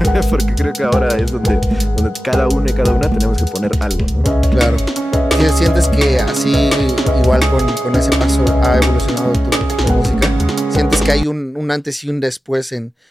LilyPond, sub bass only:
\new Staff \with { instrumentName = "Sub bass" } { \clef bass \time 4/4 \key cis \dorian \tempo 4 = 171 gis,,8. gis,,8. dis,16 r2 r16 | gis,,8. gis,,8. dis,16 r4 r16 gis,,4 | gis,,8. gis,,8. dis,16 r4 r16 dis,,8 dis,8 | cis,8. cis,8. gis,,16 r4 r16 cis,4 |
cis,8. cis,8. gis,,16 r2 r16 | cis,8. cis,8. gis,,16 r4 r16 cis,4 | cis,8. cis,8. gis,,16 r2 b,,16 | gis,,8. gis,,8. dis,16 r4 r16 gis,,4 | }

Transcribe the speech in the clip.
porque creo que ahora es donde, donde cada uno y cada una tenemos que poner algo, ¿no? Claro. ¿Sientes que así, igual con, con ese paso, ha evolucionado tu, tu música? ¿Sientes que hay un, un, antes y un después en,